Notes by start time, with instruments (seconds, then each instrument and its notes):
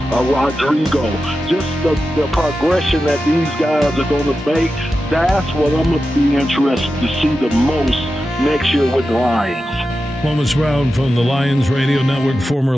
Already playing: fingered electric bass C2, distorted electric guitar F2 C3 F3 G#3 C4 F4, clean electric guitar F2 C3 G#3 F4, cello C4, ambient pad C5 F5 A#5
0.11 distorted electric guitar F2 C3 F3 G#3 C4 F4, clean electric guitar D#3, crash
0.30 distorted electric guitar F3 G#3 C4 F4
0.48 distorted electric guitar F3 G#3 C4 F4, clean electric guitar G#3, muted distorted electric guitar stroke, crash
0.68 muted distorted electric guitar stroke
0.86 fingered electric bass F1, cello D#4, clean electric guitar F4, snare, crash
1.04 distorted electric guitar F3 G#3 C4 F4
1.22 distorted electric guitar F3 G#3 C4 F4, clean electric guitar C4, crash
1.42 muted distorted electric guitar stroke, snare
1.59 fingered electric bass F1, distorted electric guitar F2 C3 F3 G#3 C4 F4, clean electric guitar F4, crash
1.79 distorted electric guitar F3 G#3 C4 F4
1.96 distorted electric guitar F3 G#3 C4 F4, clean electric guitar C4, kick, crash
2.16 distorted electric guitar F3 G#3 C4 F4
2.33 fingered electric bass A#1, distorted electric guitar A#2 F3 A#3 D4 F4, clean electric guitar A#2, ambient pad D#3 A#4, cello F4, kick, crash
2.70 fingered electric bass F2, clean electric guitar D#3, distorted electric guitar F3 A#3 D4 F4, cello G4, crash
2.88 distorted electric guitar A#3 D4 F4, kick
3.07 distorted electric guitar A#2 F3 A#3 D4 F4, clean electric guitar D#3, cello F4, crash
3.25 distorted electric guitar A#3 D4 F4
3.44 distorted electric guitar F3 A#3 D4 F4, clean electric guitar G#3, muted distorted electric guitar stroke, crash
3.63 muted distorted electric guitar stroke
3.81 fingered electric bass A#1, clean electric guitar F4, snare, crash
3.99 distorted electric guitar A#3 D4 F4
4.18 distorted electric guitar F3 A#3 D4 F4, crash
4.37 muted distorted electric guitar stroke, snare
4.54 fingered electric bass A#1, distorted electric guitar A#2 F3 A#3 D4 F4, clean electric guitar F4, crash
4.73 fingered electric bass G#1, distorted electric guitar A#3 D4 F4
4.92 fingered electric bass G1, distorted electric guitar F3 A#3 D4 F4, kick, crash
5.11 fingered electric bass F1, distorted electric guitar A#3 D4 F4
5.29 fingered electric bass F1, distorted electric guitar F2 C3 F3 G#3 C4 F4, clean electric guitar F2, cello C4, ambient pad C5 F5, kick, crash
5.66 fingered electric bass C2, distorted electric guitar C3 F3 G#3 C4, clean electric guitar C3, crash
5.84 distorted electric guitar F3 G#3 C4 F4, kick
6.02 distorted electric guitar F2 C3 F3 G#3 C4 F4, clean electric guitar D#3, crash
6.21 distorted electric guitar F3 G#3 C4
6.40 distorted electric guitar F3 G#3 C4 F4, clean electric guitar G#3, muted distorted electric guitar stroke, crash
6.59 muted distorted electric guitar stroke
6.77 fingered electric bass F1, cello D#4, clean electric guitar F4, snare, crash
6.95 distorted electric guitar F3 G#3 C4 F4
7.13 distorted electric guitar C3 F3 G#3 C4 F4, clean electric guitar C4, crash
7.32 muted distorted electric guitar stroke
7.50 fingered electric bass F1, distorted electric guitar F2 C3 F3 G#3 C4 F4, clean electric guitar F4, crash
7.69 distorted electric guitar F3 G#3 C4
7.87 distorted electric guitar C3 F3 G#3 C4, clean electric guitar C4, kick, crash
8.05 distorted electric guitar F3 G#3 C4 F4
8.24 fingered electric bass A#1, distorted electric guitar A#2 F3 A#3 D4, clean electric guitar A#2, ambient pad D#3 A#4, cello F4
8.61 fingered electric bass F2, distorted electric guitar A#2 F3 A#3 D4, clean electric guitar D#3, cello G4
8.79 distorted electric guitar F3 A#3 D4
8.98 distorted electric guitar A#2 F3 A#3 D4, clean electric guitar D#3, cello F4
9.16 distorted electric guitar F3 A#3 D4
9.35 clean electric guitar G#3, muted distorted electric guitar stroke
9.72 fingered electric bass A#1, clean electric guitar F4
9.90 distorted electric guitar F3 A#3 D4
10.08 distorted electric guitar A#2 F3 A#3 D4
10.46 fingered electric bass A#1, distorted electric guitar A#2 F3 A#3 D4, clean electric guitar F4
10.65 distorted electric guitar F3 A#3 D4
10.82 distorted electric guitar A#2 F3 A#3 D4
11.00 distorted electric guitar F3 A#3 D4
11.18 distorted electric guitar F2 C3 F3 G#3 C4, clean electric guitar F2, cello C4
11.56 distorted electric guitar C3 F3 G#3 C4, clean electric guitar C3
11.74 distorted electric guitar F3 G#3 C4
11.93 distorted electric guitar F2 C3 F3 G#3 C4, clean electric guitar D#3
12.12 distorted electric guitar F3 G#3 C4
12.31 clean electric guitar G#3, muted distorted electric guitar stroke